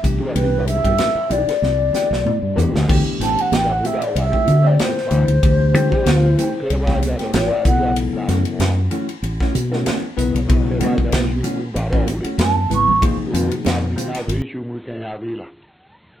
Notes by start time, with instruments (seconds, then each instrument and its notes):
0.03 fingered electric bass C2, tine electric piano B2 E3 A3 D4 G4, muted clean electric guitar stroke, kick, hi-hat pedal, ride
0.20 muted clean electric guitar stroke
0.34 fingered electric bass C2, clean electric guitar E3 B3 D4 G4, flute B4, ride
0.67 flute E5, muted clean electric guitar stroke, hi-hat pedal, ride
0.84 fingered electric bass G2, clean electric guitar B3 D4 G4, kick, ride
0.98 muted clean electric guitar stroke, snare, ride, high conga
1.15 muted fingered electric bass stroke, muted clean electric guitar stroke
1.30 fingered electric bass B1, clean electric guitar E3 B3 D4 G4, flute D5, hi-hat pedal, ride
1.46 muted clean electric guitar stroke, muted fingered electric bass stroke, snare, ride
1.62 fingered electric bass C2, snare, muted conga, high conga
1.78 muted clean electric guitar stroke
1.93 clean electric guitar E3 B3 D4 G4, snare, hi-hat pedal, muted conga
2.10 fingered electric bass B1, muted clean electric guitar stroke, snare
2.25 fingered electric bass A2, mid tom, high conga
2.42 fingered electric bass G2
2.56 fingered electric bass E2, tine electric piano B2 E3 A3 D4 G4, muted clean electric guitar stroke, floor tom, hi-hat pedal
2.74 fingered electric bass D2, muted clean electric guitar stroke, snare
2.88 fingered electric bass D2, tine electric piano B2 E3 A3 D4 G4, clean electric guitar E3 A3 C4 G4, kick, crash
3.05 muted clean electric guitar stroke
3.20 fingered electric bass A1, clean electric guitar E3 A3 C4 G4, flute A5, snare, hi-hat pedal, ride, muted conga
3.37 muted clean electric guitar stroke, ride
3.41 flute F#5
3.52 fingered electric bass A1, snare, ride, high conga
3.56 flute G5
3.69 flute F#5, muted clean electric guitar stroke
3.83 clean electric guitar E3 A3 C4 G4, flute E5, hi-hat pedal, ride
4.01 flute D5, muted clean electric guitar stroke, ride
4.15 fingered electric bass C2, flute E5, muted clean electric guitar stroke, ride, muted conga
4.32 clean electric guitar E3 A3 C4 G4, kick
4.47 fingered electric bass D3, muted clean electric guitar stroke, hi-hat pedal, ride, high conga
4.64 clean electric guitar A3 C4 G4, flute D5
4.79 clean electric guitar E3 A3 C4 G4, flute C5, snare, ride, muted conga, high conga
4.96 muted clean electric guitar stroke, snare
5.11 fingered electric bass D2, tine electric piano B2 E3 A3 D4 E4, muted clean electric guitar stroke, hi-hat pedal, ride
5.28 fingered electric bass D2, ride
5.43 fingered electric bass D2, tine electric piano B2 E3 A3 D4 G4, kick, ride
5.59 muted clean electric guitar stroke
5.74 fingered electric bass D3, clean electric guitar E3 A3 C4 G4, hi-hat pedal, ride, muted conga, low conga
5.91 muted clean electric guitar stroke, kick
6.06 fingered electric bass D2, snare, ride, high conga
6.23 muted clean electric guitar stroke
6.38 clean electric guitar E3 A3 C4 G4, hi-hat pedal, ride
6.55 muted clean electric guitar stroke
6.69 fingered electric bass C2, muted clean electric guitar stroke, ride, muted conga
6.87 clean electric guitar E3 A3 C4 G4, kick, snare
7.01 muted clean electric guitar stroke, hi-hat pedal, ride, high conga
7.18 clean electric guitar A3 C4 G4, snare, ride
7.33 fingered electric bass A1, clean electric guitar E3 A3 C4 G4, flute D5, snare, ride, muted conga, high conga
7.49 muted clean electric guitar stroke
7.64 fingered electric bass B1, tine electric piano C#3 F#3 B3 E4 A4, flute F#5, muted clean electric guitar stroke, kick, hi-hat pedal, ride
7.96 ride, muted conga
8.13 muted clean electric guitar stroke, muted fingered electric bass stroke
8.28 fingered electric bass F#2, clean electric guitar E3 A3 C#4 F#4, snare, hi-hat pedal, ride, muted conga
8.45 muted clean electric guitar stroke, ride
8.59 fingered electric bass F#2, snare, ride, high conga
8.77 muted clean electric guitar stroke
8.91 clean electric guitar E3 A3 C#4 F#4, hi-hat pedal, ride
9.09 muted clean electric guitar stroke, ride
9.23 fingered electric bass A1, muted clean electric guitar stroke, ride, muted conga
9.40 clean electric guitar E3 A3 C#4 F#4, kick, snare
9.55 fingered electric bass B2, muted clean electric guitar stroke, hi-hat pedal, ride, high conga
9.72 clean electric guitar A3 C#4 F#4, snare
9.85 clean electric guitar E3 A3 C#4 F#4, snare, ride, muted conga, high conga
10.03 muted clean electric guitar stroke
10.17 fingered electric bass B1, tine electric piano C#3 F#3 B3 E4 B4, muted clean electric guitar stroke, hi-hat pedal, ride
10.34 fingered electric bass B1, ride
10.48 fingered electric bass B1, tine electric piano C#3 F#3 B3 E4 F#4, kick, ride, muted conga
10.66 muted clean electric guitar stroke
10.80 fingered electric bass B2, clean electric guitar E3 A3 C#4 F#4, hi-hat pedal, ride, muted conga, low conga
10.98 muted clean electric guitar stroke, kick
11.12 fingered electric bass B1, snare, ride, high conga
11.29 muted clean electric guitar stroke
11.43 clean electric guitar E3 A3 C#4 F#4, hi-hat pedal, ride
11.61 muted clean electric guitar stroke
11.75 fingered electric bass A1, muted clean electric guitar stroke, ride, muted conga
11.92 clean electric guitar E3 A3 C#4 F#4, kick
12.07 muted clean electric guitar stroke, hi-hat pedal, ride, high conga
12.23 clean electric guitar A3 C#4 F#4, muted fingered electric bass stroke, ride
12.38 fingered electric bass F#2, clean electric guitar E3 A3 C#4 F#4, flute A5, snare, ride, high conga
12.56 muted clean electric guitar stroke, high conga
12.70 fingered electric bass G#1, tine electric piano C#3 F#3 B3 E4 B4, muted clean electric guitar stroke, hi-hat pedal, ride, low conga
12.74 flute C#6
12.88 fingered electric bass A1, low conga
13.01 fingered electric bass A#1, tine electric piano C3 F3 A#3 D#4 G#4, clean electric guitar D#3 G#3 C4 F4, kick, ride, muted conga
13.18 muted clean electric guitar stroke, muted fingered electric bass stroke
13.33 fingered electric bass F2, clean electric guitar D#3 G#3 C4 F4, hi-hat pedal, ride, muted conga
13.50 muted clean electric guitar stroke, ride
13.65 fingered electric bass F2, snare, ride, high conga
13.82 muted clean electric guitar stroke
13.96 clean electric guitar D#3 G#3 C4 F4, hi-hat pedal, ride
14.13 muted clean electric guitar stroke, snare, ride
14.28 fingered electric bass G#1, muted clean electric guitar stroke, ride, muted conga